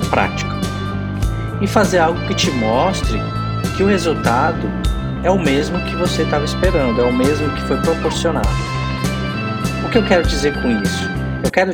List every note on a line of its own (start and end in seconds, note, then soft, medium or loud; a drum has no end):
0.00 0.26 D1 medium
0.00 0.93 G2 medium
0.00 1.23 D3 medium
0.00 0.61 G3 medium
0.00 1.23 D4 medium
0.00 0.32 G4 medium
0.00 0.90 D5 medium
0.00 0.62 F6 medium
0.00 snare medium
0.00 closed hi-hat soft
0.32 0.57 G1 medium
0.32 0.91 G4 medium
0.61 0.87 G1 medium
0.61 1.25 G3 medium
0.61 1.23 G6 medium
0.61 snare medium
0.61 closed hi-hat soft
0.92 1.23 G1 medium
0.92 1.25 G4 medium
1.22 1.47 A1 medium
1.22 2.73 A2 medium
1.22 1.83 E6 medium
1.22 kick medium
1.22 closed hi-hat medium
1.52 1.77 A1 medium
1.52 3.03 A3 medium
1.82 2.07 A1 medium
1.82 3.63 E4 medium
1.82 2.43 G6 medium
1.82 snare medium
1.82 closed hi-hat medium
2.13 2.38 A1 medium
2.13 2.71 A4 medium
2.13 2.46 D5 medium
2.43 2.67 A1 medium
2.43 4.23 C4 medium
2.43 2.91 C5 medium
2.43 3.03 A6 medium
2.43 snare medium
2.43 closed hi-hat soft
2.73 2.98 A1 medium
2.73 3.92 A4 medium
2.90 3.03 D5 medium
3.02 3.27 A1 medium
3.02 4.54 A2 medium
3.02 4.50 E5 medium
3.02 3.64 E6 medium
3.02 kick medium
3.02 closed hi-hat soft
3.33 3.58 A1 medium
3.33 4.84 A3 medium
3.64 3.88 E1 medium
3.64 5.44 E4 medium
3.64 4.24 G6 medium
3.64 snare medium
3.64 closed hi-hat soft
3.93 4.18 A1 medium
3.93 4.52 A4 medium
4.23 4.47 A1 medium
4.23 5.14 C4 medium
4.23 4.84 A6 medium
4.23 snare medium
4.23 closed hi-hat soft
4.53 4.79 B1 medium
4.53 4.84 A4 medium
4.83 5.09 C2 medium
4.83 6.63 C3 medium
4.83 5.44 E6 medium
4.83 kick medium
4.83 closed hi-hat soft
5.14 5.39 C2 medium
5.14 6.94 C4 medium
5.44 5.69 C2 medium
5.44 6.94 G4 medium
5.44 6.05 G6 medium
5.44 snare medium
5.44 closed hi-hat medium
5.75 5.99 C2 medium
5.75 6.33 C5 medium
5.75 6.06 E5 medium
6.04 6.29 C2 medium
6.04 7.54 E4 medium
6.04 6.68 D5 medium
6.04 6.64 A6 medium
6.04 snare medium
6.04 closed hi-hat soft
6.34 6.59 C2 medium
6.34 7.52 C5 medium
6.64 6.88 C2 medium
6.64 8.14 C3 medium
6.64 7.28 C5 medium
6.64 7.24 E6 medium
6.64 kick medium
6.64 closed hi-hat medium
6.94 7.18 C2 medium
6.94 8.44 C4 medium
7.24 7.48 G1 medium
7.24 8.45 G4 medium
7.24 8.12 E5 medium
7.24 7.85 G6 medium
7.24 snare medium
7.24 closed hi-hat medium
7.53 7.79 C2 medium
7.53 8.12 C5 medium
7.84 8.09 C2 medium
7.84 8.44 E4 medium
7.84 8.45 A6 medium
7.84 snare medium
7.84 closed hi-hat medium
8.14 8.39 C2 medium
8.14 8.44 C5 medium
8.43 8.64 C2 medium
8.43 9.95 C3 medium
8.43 8.51 C5 medium
8.43 9.04 E6 medium
8.43 kick medium
8.43 crash medium
8.52 8.59 C5 soft
8.60 8.67 C5 soft
8.67 8.75 C5 soft
8.74 8.94 C2 medium
8.74 10.24 G3 medium
8.74 8.83 C5 medium
8.84 8.90 C5 soft
8.91 8.98 C5 medium
8.98 9.06 C5 soft
9.04 9.24 C2 medium
9.04 10.84 C4 medium
9.04 9.33 D5 medium
9.04 9.65 G6 medium
9.04 snare medium
9.04 closed hi-hat medium
9.34 9.54 A2 medium
9.34 9.63 E5 medium
9.64 9.84 C2 medium
9.64 11.44 C5 medium
9.64 9.94 E5 medium
9.64 10.25 A6 medium
9.64 snare medium
9.64 closed hi-hat medium
9.94 10.14 C2 medium
9.94 11.45 G4 medium
9.94 10.22 F5 medium
10.23 10.44 C2 medium
10.23 11.51 C3 medium
10.23 10.32 G5 medium
10.23 10.84 E6 medium
10.23 kick medium
10.23 closed hi-hat medium
10.33 10.40 G5 medium
10.41 10.48 G5 medium
10.48 10.54 G5 medium
10.54 10.74 C2 medium
10.54 11.51 G3 medium
10.54 10.62 G5 medium
10.63 10.71 G5 medium
10.71 10.79 G5 medium
10.79 10.86 G5 medium
10.84 11.05 F2 medium
10.84 11.51 C4 medium
10.84 10.94 G5 medium
10.84 11.45 G6 medium
10.84 snare medium
10.84 closed hi-hat medium
10.95 11.02 G5 medium
11.03 11.11 G5 medium
11.14 11.34 C2 medium
11.14 11.51 E4 medium
11.44 11.51 C#2 medium
11.44 11.51 C5 medium
11.44 11.51 A6 medium
11.44 snare medium
11.44 closed hi-hat medium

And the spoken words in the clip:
prática e fazer algo que te mostre que o resultado é o mesmo que você estava esperando, é o mesmo que foi proporcionado. O que eu quero dizer com isso? Eu quero